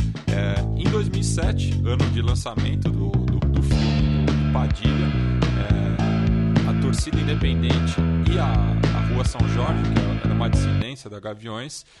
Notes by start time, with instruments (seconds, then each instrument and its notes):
0.00 closed hi-hat
0.15 snare
0.27 fingered electric bass A1, closed hi-hat
0.56 fingered electric bass A1, kick, closed hi-hat
0.84 fingered electric bass A1, snare, closed hi-hat
1.12 fingered electric bass A1, closed hi-hat
1.42 fingered electric bass F#1, kick, closed hi-hat
1.71 closed hi-hat
2.00 snare, closed hi-hat
2.28 kick, closed hi-hat
2.56 fingered electric bass G1, snare
2.85 fingered electric bass A1, high tom
3.14 fingered electric bass B1, mid tom
3.28 mid tom
3.42 fingered electric bass C#2, floor tom
3.56 floor tom
3.71 fingered electric bass D2, kick, crash
3.99 kick
4.27 snare, crash
4.71 kick
4.85 fingered electric bass D2, kick, crash
5.13 fingered electric bass B1
5.42 snare, crash
5.70 fingered electric bass A1, kick
5.99 fingered electric bass A1, crash
6.27 kick
6.56 snare, crash
6.98 kick
7.13 fingered electric bass A1, kick, crash
7.41 fingered electric bass E2, kick
7.70 snare, crash
7.98 fingered electric bass E2
8.26 fingered electric bass A1, kick, crash
8.55 kick
8.83 snare, crash
9.26 kick
9.39 fingered electric bass A1, kick, crash
9.68 fingered electric bass A1
9.83 snare
9.96 snare, crash
10.25 fingered electric bass A1
10.53 fingered electric bass G1, kick, crash